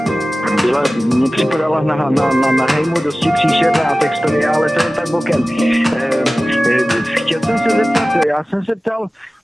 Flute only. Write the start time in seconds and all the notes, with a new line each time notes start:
0.07 C5
2.18 C5
3.23 F5
3.76 G5
4.02 F5
4.29 D5
6.39 C#5
7.44 F5
7.97 G5